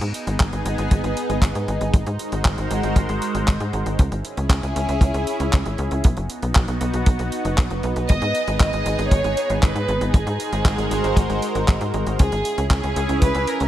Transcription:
Already playing: B3 D#4 G#4
0.01 G#2, closed hi-hat
0.14 closed hi-hat
0.27 G#1, closed hi-hat
0.40 G#1, kick, clap, closed hi-hat
0.53 G#1, closed hi-hat
0.66 G#1, closed hi-hat
0.78 G#1, closed hi-hat
0.91 G#1, kick, closed hi-hat
1.04 G#1, closed hi-hat
1.17 closed hi-hat
1.29 G#1, closed hi-hat
1.42 G#1, kick, clap, closed hi-hat
1.55 G#2, closed hi-hat
1.68 G#1, closed hi-hat
1.81 G#1, closed hi-hat
1.94 G#1 G#3 F#4 A#4 C5, kick, closed hi-hat
2.07 G#2, closed hi-hat
2.19 closed hi-hat
2.32 G#1, closed hi-hat
2.45 G#1, kick, clap, closed hi-hat
2.58 G#1, closed hi-hat
2.71 G#1, closed hi-hat
2.83 G#1, closed hi-hat
2.96 G#1, kick, closed hi-hat
3.09 G#1, closed hi-hat
3.22 closed hi-hat
3.35 G#1, closed hi-hat
3.48 G#1, kick, clap, closed hi-hat
3.60 G#2, closed hi-hat
3.73 G#1, closed hi-hat
3.86 G#1, closed hi-hat
3.99 C#2 C#4 E4 G#4, kick, closed hi-hat
4.12 G#1, closed hi-hat
4.25 closed hi-hat
4.37 C#2, closed hi-hat
4.49 C#2, kick, clap, closed hi-hat
4.63 C#2, closed hi-hat
4.76 C#2, closed hi-hat
4.89 C#2, closed hi-hat
5.01 C#2, kick, closed hi-hat
5.14 C#2, closed hi-hat
5.27 closed hi-hat
5.40 C#2, closed hi-hat
5.53 C#2, kick, clap, closed hi-hat
5.66 G#1, closed hi-hat
5.78 C#2, closed hi-hat
5.91 C#2, closed hi-hat
6.04 B1 B3 D#4 F#4, kick, closed hi-hat
6.17 F#1, closed hi-hat
6.30 closed hi-hat
6.42 B1, closed hi-hat
6.55 B1, kick, clap, closed hi-hat
6.68 B1, closed hi-hat
6.81 B1, closed hi-hat
6.94 B1, closed hi-hat
7.06 B1, kick, closed hi-hat
7.19 B1, closed hi-hat
7.32 closed hi-hat
7.45 F#1, closed hi-hat
7.58 B1, kick, clap, closed hi-hat
7.71 F#1, closed hi-hat
7.83 B1, closed hi-hat
7.96 B1, closed hi-hat
8.09 G#1 G#4 D#5, kick, closed hi-hat
8.22 G#2, closed hi-hat
8.35 closed hi-hat
8.48 G#1, closed hi-hat
8.60 G#1 D#5, kick, clap, closed hi-hat
8.73 G#1, closed hi-hat
8.86 G#1, closed hi-hat
8.99 G#1, closed hi-hat
9.11 G#1 C#5, kick, closed hi-hat
9.24 G#1, closed hi-hat
9.37 closed hi-hat
9.50 G#1, closed hi-hat
9.63 G#1 B4, kick, clap, closed hi-hat
9.75 G#2, closed hi-hat
9.88 G#1, closed hi-hat
10.01 G#1, closed hi-hat
10.14 G#1 G#3 F#4 G#4 A#4 C5, kick, closed hi-hat
10.27 G#2, closed hi-hat
10.40 closed hi-hat
10.52 G#1, closed hi-hat
10.65 G#1, kick, clap, closed hi-hat
10.78 G#1, closed hi-hat
10.91 G#1, closed hi-hat
11.04 G#1, closed hi-hat
11.16 G#1, kick, closed hi-hat
11.29 G#1, closed hi-hat
11.42 closed hi-hat
11.55 G#1, closed hi-hat
11.68 G#1, kick, clap, closed hi-hat
11.81 G#2, closed hi-hat
11.94 G#1, closed hi-hat
12.07 G#1, closed hi-hat
12.19 C#2 C#4 E4 G#4, kick, closed hi-hat, riser
12.32 G#1, closed hi-hat
12.45 closed hi-hat
12.58 C#2, closed hi-hat
12.70 C#2 G#4, kick, clap, closed hi-hat
12.84 C#2, closed hi-hat
12.96 C#2, closed hi-hat
13.09 C#2, closed hi-hat
13.22 C#2 B4, kick, closed hi-hat
13.35 C#2, closed hi-hat
13.47 A#4, closed hi-hat
13.60 C#2, closed hi-hat

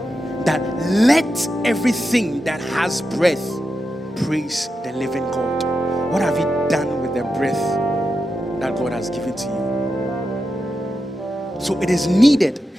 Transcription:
0.03 A1 A3 C4 F4 C5
0.78 D4
0.98 E4
1.16 A#1 F3 D4 F4 G4
1.56 G3
1.98 D3
2.39 C2 E3 G3 E4 G4
3.67 C5
4.09 A#4
4.52 A#3 A4
4.92 F1 C4 F4 G4 A4
5.31 F4
5.69 A4
6.08 D4 A4
6.83 C4
7.19 G1 A#3 E4 G4 A#4
8.27 A1 F3 F4 C5
8.64 G3
8.83 E3
8.99 F3
9.34 C2 G3 E4 C5
9.90 A3
10.07 A#3
10.26 G3
10.44 A3
11.17 G3
11.52 D2 F3 D4 F4 B4
11.87 F4
12.21 A4

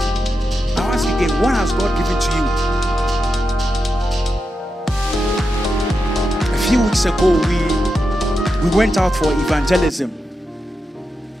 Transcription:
Already playing: F1 G#3 D#4 F4 G4 C5 D#5
0.01 shekere
0.15 closed hi-hat, shekere
0.25 closed hi-hat, shekere
0.40 shekere
0.51 shekere
0.67 shekere
0.77 F1 A#3 D#4 F4 G4 A#4 D#5 F5 G5 D#6, closed hi-hat, shekere
0.93 closed hi-hat, shekere
1.03 G4, shekere
1.18 shekere
1.28 G4, closed hi-hat, shekere
1.44 closed hi-hat
1.54 shekere
1.69 F4, closed hi-hat, shekere
1.80 closed hi-hat, shekere
1.96 shekere
2.05 shekere
2.21 closed hi-hat, shekere
2.31 closed hi-hat, shekere
2.46 shekere
2.57 shekere
2.72 shekere
2.82 closed hi-hat, shekere
2.98 closed hi-hat, shekere
3.08 shekere
3.24 closed hi-hat, shekere
3.33 closed hi-hat, shekere
3.49 closed hi-hat
3.59 shekere
3.75 closed hi-hat, shekere
3.85 closed hi-hat, shekere
4.00 shekere
4.11 shekere
4.26 closed hi-hat, shekere
4.88 D#4 G4 C5 G5, kick, closed hi-hat, crash, downlifter, shekere
5.03 closed hi-hat, shekere
5.13 F1 G#3 D#4 F4 G#4, closed hi-hat, open hi-hat, shekere
5.28 closed hi-hat, shekere
5.39 kick, snare, clap, closed hi-hat, shekere
5.54 closed hi-hat
5.64 F1 G#3 D#4 F4 G4, closed hi-hat, open hi-hat, shekere
5.80 closed hi-hat, shekere
5.90 G#3 D#4 F4 G4 G#4, kick, closed hi-hat, shekere
6.05 shekere
6.16 F1 G#3 D#4 F4 G4, closed hi-hat, open hi-hat, shekere
6.30 closed hi-hat, shekere
6.41 A#4, kick, snare, clap, closed hi-hat, shekere
6.57 closed hi-hat, shekere
6.67 F1 G#3 D#4 F4 G#4, closed hi-hat, open hi-hat, shekere
6.83 shekere
6.93 G#4 F5, kick, closed hi-hat, shekere
7.08 closed hi-hat, shekere
7.18 F1 G#3 D#4 F4 G4 C5, closed hi-hat, open hi-hat, shekere
7.34 shekere
7.44 kick, snare, clap, closed hi-hat
7.59 closed hi-hat
7.69 F1 G#3 D#4 F4 G4 C5, closed hi-hat, open hi-hat, shekere
7.85 closed hi-hat, shekere
7.95 G#3 D#4 F4 G4 D5, kick, closed hi-hat, shekere
8.11 shekere
8.21 F1 G#3 D#4 F4 G4, closed hi-hat, open hi-hat, shekere
8.36 D#5, closed hi-hat, shekere
8.46 kick, snare, clap, closed hi-hat, shekere
8.62 closed hi-hat, shekere
8.72 F1 G#3 D#4 F4 G4, closed hi-hat, open hi-hat, shekere
8.87 shekere
8.98 C5 F5 G5 A#5, kick, closed hi-hat, shekere
9.13 closed hi-hat, shekere
9.23 F1 A#3 D#4 F4 G4 A#4, closed hi-hat, open hi-hat, shekere
9.39 closed hi-hat, shekere
9.49 kick, snare, clap, closed hi-hat
9.65 closed hi-hat
9.75 F1 A#3 D#4 F4 G4, closed hi-hat, open hi-hat, shekere

